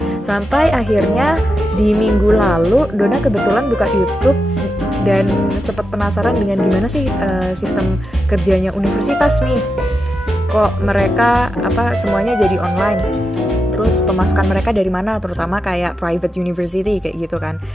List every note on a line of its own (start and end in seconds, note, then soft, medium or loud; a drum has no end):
0.00 0.28 D#2 medium
0.00 0.12 F3 soft
0.00 0.13 G3 soft
0.00 0.13 A#3 soft
0.00 0.13 D4 medium
0.28 0.63 D2 medium
0.28 snare medium
0.28 hi-hat pedal soft
0.40 snare soft
0.50 0.64 F5 medium
0.50 snare soft
0.52 snare soft
0.63 0.99 G2 medium
0.63 0.68 D#5 medium
0.63 brush sweep soft
0.63 snare soft
0.87 0.92 C5 medium
0.98 1.34 F2 medium
0.98 1.19 F3 medium
0.98 1.19 G3 medium
0.98 1.20 A#3 medium
0.98 1.20 D#4 medium
0.98 1.07 A#4 medium
0.98 snare soft
0.98 hi-hat pedal soft
1.22 1.36 G4 medium
1.22 snare soft
1.36 1.70 D2 medium
1.36 1.42 A4 medium
1.36 brush sweep soft
1.36 snare soft
1.49 1.58 G#4 medium
1.57 2.09 A4 medium
1.57 snare medium
1.57 ride medium
1.70 1.92 C2 medium
1.70 hi-hat pedal soft
1.93 2.06 F#3 medium
1.93 2.06 A3 soft
1.93 2.06 C4 soft
1.93 2.06 E4 medium
1.93 muted upright bass stroke soft
1.93 snare soft
2.07 2.42 B1 medium
2.07 2.30 B4 medium
2.07 brush sweep soft
2.07 snare soft
2.29 2.41 F#3 medium
2.29 2.41 A3 medium
2.29 2.42 C4 medium
2.29 2.42 E4 medium
2.29 2.43 C5 medium
2.41 2.77 A1 medium
2.41 2.71 D5 medium
2.41 snare soft
2.41 hi-hat pedal medium
2.64 snare soft
2.78 3.13 G1 medium
2.78 brush sweep soft
2.78 snare soft
3.00 3.12 G3 medium
3.00 3.12 A#3 medium
3.00 3.12 D4 medium
3.00 3.13 F4 medium
3.12 3.27 A#1 medium
3.12 snare soft
3.12 hi-hat pedal soft
3.27 3.38 G1 medium
3.35 3.49 F1 medium
3.35 3.48 G3 medium
3.35 3.48 A#3 soft
3.35 3.49 D4 medium
3.35 3.49 F4 medium
3.35 3.49 F5 loud
3.35 snare soft
3.49 3.85 C2 medium
3.49 3.70 D5 medium
3.49 brush sweep soft
3.49 snare soft
3.73 3.86 C5 medium
3.85 4.20 D2 medium
3.85 4.06 A#4 medium
3.85 snare soft
3.85 hi-hat pedal medium
4.07 4.22 G4 medium
4.07 snare soft
4.21 4.55 F2 medium
4.21 4.54 G#4 medium
4.21 brush sweep soft
4.21 snare soft
4.56 4.91 G2 medium
4.56 5.25 C5 medium
4.56 snare medium
4.56 hi-hat pedal soft
4.79 5.26 G#3 medium
4.79 5.26 C4 medium
4.79 5.26 D4 medium
4.79 5.26 G4 medium
4.79 snare soft
4.92 5.27 A#2 medium
4.92 brush sweep soft
4.92 snare soft
5.14 snare soft
5.27 5.40 G#2 medium
5.27 5.48 G#3 medium
5.27 5.48 C4 medium
5.27 5.48 D4 medium
5.27 5.49 A#4 medium
5.27 snare soft
5.27 hi-hat pedal medium
5.40 5.52 F2 soft
5.50 5.63 D2 medium
5.50 snare soft
5.64 5.99 G2 medium
5.64 brush sweep soft
5.64 snare soft
6.00 6.34 F2 medium
6.00 snare medium
6.00 hi-hat pedal soft
6.22 6.34 A#3 medium
6.22 6.34 D#4 medium
6.22 6.34 E4 soft
6.22 6.35 G#4 medium
6.22 snare soft
6.35 6.69 C3 medium
6.35 brush sweep soft
6.35 snare soft
6.57 6.69 A#3 medium
6.57 6.70 D#4 medium
6.57 6.70 E4 medium
6.57 6.70 G#4 medium
6.70 7.05 G#2 medium
6.70 snare soft
6.70 hi-hat pedal soft
6.93 snare soft
7.06 7.41 F2 medium
7.06 7.26 G#3 medium
7.06 7.27 C4 medium
7.06 7.27 D#4 medium
7.06 7.27 G4 medium
7.06 brush sweep soft
7.06 snare soft
7.28 kick soft
7.41 7.63 D#2 medium
7.41 snare medium
7.41 hi-hat pedal medium
7.63 7.76 G#3 medium
7.63 7.76 C4 medium
7.63 7.77 D4 medium
7.63 7.77 F4 medium
7.63 muted upright bass stroke soft
7.63 snare soft
7.77 7.98 A#1 medium
7.77 brush sweep soft
7.77 snare soft
8.00 muted upright bass stroke soft
8.13 8.48 D2 medium
8.13 snare medium
8.13 hi-hat pedal soft
8.37 snare soft
8.49 8.84 D#2 medium
8.49 brush sweep soft
8.49 snare soft
8.84 9.19 G1 medium
8.84 9.04 G3 medium
8.84 9.04 A#3 medium
8.84 9.05 D4 medium
8.84 9.05 F4 medium
8.84 snare medium
8.84 hi-hat pedal medium
9.07 9.22 F5 medium
9.07 snare soft
9.20 9.55 A#1 medium
9.20 9.41 D#5 medium
9.20 brush sweep soft
9.20 snare soft
9.42 9.79 C5 loud
9.55 9.90 C2 medium
9.55 snare medium
9.55 hi-hat pedal medium
9.77 10.24 B4 medium
9.77 kick medium
9.77 ride medium
9.91 10.26 D2 medium
9.91 brush sweep soft
10.14 kick soft
10.26 10.62 E2 medium
10.26 10.51 A4 medium
10.26 snare medium
10.26 hi-hat pedal medium
10.49 11.17 D5 medium
10.49 snare soft
10.62 10.98 F#2 medium
10.62 brush sweep soft
10.62 snare soft
10.97 11.33 A2 medium
10.97 11.19 F#3 medium
10.97 11.19 A3 medium
10.97 11.19 C4 medium
10.97 11.19 E4 medium
10.97 snare soft
10.97 hi-hat pedal soft
11.21 snare soft
11.35 11.55 G2 medium
11.35 brush sweep soft
11.35 snare soft
11.55 11.68 F#3 medium
11.55 11.69 A3 medium
11.55 11.69 B3 medium
11.55 11.69 D4 medium
11.55 muted upright bass stroke soft
11.69 12.05 F#2 medium
11.69 snare medium
11.69 hi-hat pedal soft
11.91 11.96 E5 medium
11.91 snare soft
12.04 12.27 E2 medium
12.04 12.74 B4 medium
12.04 12.26 E5 medium
12.04 brush sweep soft
12.04 snare soft
12.28 12.41 F#5 medium
12.28 muted upright bass stroke soft
12.41 12.76 F#2 medium
12.41 12.47 G5 loud
12.41 snare medium
12.41 hi-hat pedal medium
12.64 12.77 G5 medium
12.64 snare soft
12.77 13.12 F#1 medium
12.77 13.02 A4 medium
12.77 13.46 C5 medium
12.77 13.01 E5 loud
12.77 brush sweep soft
12.77 snare soft
12.99 kick medium
12.99 crash medium
13.03 13.49 C4 medium
13.03 13.49 E4 medium
13.03 14.05 A4 medium
13.13 13.48 A1 medium
13.13 hi-hat pedal soft
13.36 13.82 F#3 medium
13.36 13.83 A3 soft
13.36 13.83 B3 soft
13.36 13.83 D#4 medium
13.36 snare soft
13.48 13.84 B1 medium
13.48 brush sweep soft
13.48 snare soft
13.84 14.19 D#2 medium
13.84 14.05 F#3 medium
13.84 14.05 A3 medium
13.84 14.05 B3 medium
13.84 14.06 F#4 medium
13.84 snare medium
13.84 hi-hat pedal medium
14.07 snare soft
14.20 14.55 E2 medium
14.20 14.40 G3 medium
14.20 14.41 A3 soft
14.20 14.41 D4 medium
14.20 14.41 F#4 medium
14.20 brush sweep soft
14.20 snare soft
14.43 snare soft
14.56 14.78 C2 medium
14.56 snare medium
14.56 hi-hat pedal medium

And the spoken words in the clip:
Sampai akhirnya di minggu lalu Dona kebetulan buka YouTube dan sempat penasaran dengan gimana sih uh, sistem kerjanya universitas nih. Kok mereka apa semuanya jadi online terus pemasukan mereka dari mana terutama kayak private university kayak gitu kan